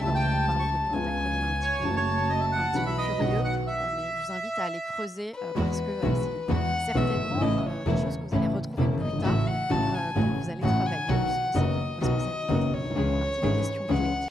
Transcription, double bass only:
0.02 0.89 C#2 medium
0.93 1.80 C#2 medium
1.84 2.71 F#1 medium
2.75 3.19 B1 medium
3.21 3.66 B1 medium
5.57 5.76 E2 medium
6.03 6.22 B1 medium
6.49 6.68 E2 medium
6.95 7.14 B1 medium
7.18 7.40 G1 medium
7.40 7.60 A1 loud
7.87 8.06 E1 medium
8.32 8.51 A1 medium
8.78 8.97 E1 loud
9.01 9.23 G1 medium
9.24 9.43 A1 loud
9.70 9.89 A1 loud
10.16 10.35 A1 medium
10.62 10.82 A1 medium
11.09 11.28 B1 medium
11.55 11.74 F#1 medium
12.02 12.21 B1 medium
12.50 12.69 F#1 medium
12.73 12.96 B1 soft
12.96 13.16 C#2 medium
13.43 13.62 G#1 medium
13.89 14.08 C#2 medium

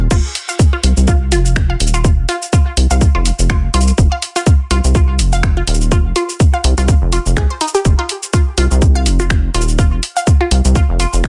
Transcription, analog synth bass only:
0.00 0.08 D#1 loud
0.11 0.21 F1 loud
0.84 0.93 C2 medium
0.97 1.34 C2 medium
1.32 1.76 F1 loud
1.80 2.20 D#1 loud
2.18 2.26 F1 medium
2.77 2.87 C2 medium
2.91 3.07 C2 medium
3.15 3.31 F1 loud
3.39 3.69 F1 medium
3.74 3.92 C2 medium
3.98 4.08 F1 loud
4.71 4.80 C2 medium
4.84 5.21 C2 medium
5.19 5.63 F1 loud
5.68 6.07 D#1 loud
6.05 6.13 F1 medium
6.64 6.74 C2 medium
6.78 6.94 C2 medium
7.02 7.18 F1 loud
7.26 7.36 F1 medium
7.37 7.47 C2 medium
7.85 7.95 F1 loud
8.58 8.67 C2 medium
8.71 9.08 C2 medium
9.06 9.50 F1 loud
9.54 9.94 D#1 loud
9.92 10.00 F1 medium
10.51 10.61 C2 medium
10.65 10.81 C2 medium
10.89 11.06 F1 loud
11.13 11.28 F1 medium

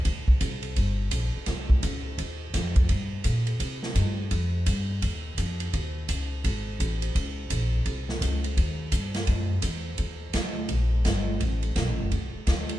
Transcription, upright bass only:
0.05 0.40 D2 medium
0.41 0.75 C2 medium
0.76 1.11 G1 medium
1.12 1.33 A#1 medium
1.36 muted upright bass stroke soft
1.47 1.82 C2 medium
1.83 2.17 C#2 medium
2.18 2.53 D#2 medium
2.54 2.88 F2 medium
2.89 3.24 G2 medium
3.25 3.59 A#2 medium
3.60 3.94 C3 medium
3.95 4.30 G2 medium
4.31 4.66 F2 medium
4.67 5.01 G2 medium
5.02 5.36 D#2 medium
5.38 5.72 F2 medium
5.74 6.08 D#2 medium
6.09 6.43 C#2 medium
6.44 6.79 G#1 medium
6.80 7.14 A1 medium
7.15 7.49 C#2 medium
7.50 7.85 A#1 loud
7.86 8.20 C2 medium
8.21 8.56 C#2 medium
8.57 8.91 D#2 medium
8.92 9.27 G2 medium
9.28 9.62 F#2 medium
9.63 9.98 E2 medium
9.99 10.33 D#2 medium
10.34 10.68 D2 medium
10.69 11.04 A#1 medium
11.05 11.40 G1 medium
11.40 11.75 A1 medium
11.76 11.88 B1 medium
11.88 12.00 A1 medium
12.00 12.11 F#1 medium
12.11 12.32 C2 medium
12.34 muted upright bass stroke soft
12.47 12.79 D2 medium

